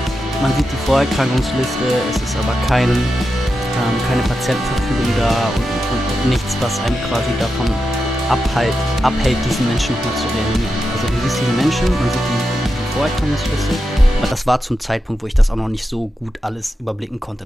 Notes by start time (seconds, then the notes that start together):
Already playing: E3 G3 G4
0.05 A1 C3 E3 G3 E4 G4, kick, snare, ride
0.18 G3 E4 G4
0.32 E3 G3 E4 G4, ride
0.46 snare
0.58 D2 D3 F#3 A3 D4 F#4, kick, ride
0.84 D2 F#3 A3 D4 F#4, ride
0.97 A3 D4 F#4
1.11 D3 F#3 A3 D4 F#4, snare, ride
1.37 D2 F#3 A3 D4 F#4, kick, ride
1.63 F#4, ride
1.75 A3 D4 F#4
1.89 F#3 A3 D4 F#4, ride
2.02 A3 D4 F#4
2.16 C2 D3 F#3 A3 D4 F#4, kick, snare, ride
2.40 F#3 A3 D4 F#4, ride
2.67 B1 B2 F#3 B3 D4 F#4, kick, ride
2.71 A4
2.94 F#3 B3 D4 F#4, ride
3.06 B3 D4 F#4
3.19 B2 F#3 B3 D4 F#4, snare, ride
3.46 B1 B3 D4 G4, kick, ride
3.72 F#4, ride
3.85 B3 D4 F#4
3.97 F#3 B3 D4 F#4, ride
4.02 G4
4.10 B3 D4 F#4
4.23 B2 F#3 B3 D4 F#4, kick, snare, ride
4.49 F#3 B3 D4 F#4, ride
4.53 G4
4.76 G1 G2 D3 G3 B3 D4 G4, kick, ride
5.02 G1 D3 G3 B3 D4 F4 G4, ride
5.15 G3 B3 D4 G4
5.20 D4
5.29 G2 D3 G3 B3 D4 G4, snare, ride
5.54 G1 G3 B3 D4 G4, kick, ride
5.59 D4
5.82 G4, ride
5.95 G3 B3 D4 G4
6.07 G3 B3 D4 G4, ride
6.21 G3 B3 D4 G4
6.33 G2 D3 G3 B3 D4 G4, kick, snare, ride
6.60 G3 B3 D4 G4, ride
6.87 C2 C3 E3 G3 C4 E4 G4 C5, kick, crash
7.13 E3 G3 E4 G4, ride
7.26 G3 E4 G4
7.40 C3 E3 G3 E4 G4, snare, ride
7.65 C2 E3 G3 E4 G4, kick, ride
7.91 G4, ride
8.05 G3 E4 G4
8.18 E3 G3 E4 G4, ride
8.31 G3 E4 G4
8.44 C2 C3 E3 G3 E4 G4, kick, snare, ride
8.71 E3 G3 E4 G4, ride
8.85 snare
8.96 D2 D3 F#3 A3 D4 F#4 A4 D5, kick, ride
9.24 D2 F#3 A3 D4 F#4, ride
9.36 A3 D4 F#4
9.49 D3 F#3 A3 D4 F#4, snare, ride
9.76 D2 F#3 A3 D4 F#4, kick, ride
10.03 F#4, ride
10.15 A3 D4 F#4
10.28 F#3 A3 D4 F#4, ride
10.41 A3 D4 F#4
10.55 F#2 D3 F#3 A3 D4 F#4, kick, snare, ride
10.69 A3 D4 F#4
10.82 F#3 A3 D4 F#4, ride
10.95 snare
11.08 B1 B2 F#3 B3 D4 F#4 B4 D5 E5, kick, ride
11.22 D5
11.34 F#3 B3 D4 F#4 B4, ride
11.49 B3 D4 F#4 A4
11.61 B2 F#3 B3 D4 F#4, snare, ride
11.76 E4
11.86 B1 F#3 B3 D4 F#4, kick, ride
11.90 D4
12.12 D4 F#4, ride
12.26 B3 D4 F#4
12.39 F#3 B3 D4 F#4, ride
12.53 B3 D4 F#4
12.66 G#1 B2 F#3 B3 D4 F#4, kick, snare, ride
12.80 B3 D4 F#4
12.90 F#3 B3 D4 F#4, ride
12.95 F#4
13.05 snare
13.17 G1 G2 D3 G3 B3 D4 G4 B4 D5, kick, ride
13.44 G1 D3 G3 B3 D4 G4, ride
13.57 G3 B3 D4 G4
13.69 G2 D3 G3 B3 D4 G4, snare, ride
13.97 G1 G3 B3 D4 G4, kick, ride
14.22 G4, snare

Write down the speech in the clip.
man sieht die Vorerkrankungsliste, es ist aber kein, ähm, keine Patientenverfügung da und, und, und nichts, was einem quasi davon abhält, abhält, diesen Menschen nochmal zu reanimieren. Also du siehst diesen Menschen, man sieht die, die, die Vorerkrankungsliste. Das war zum Zeitpunkt, wo ich das auch noch nicht so gut alles überblicken konnte.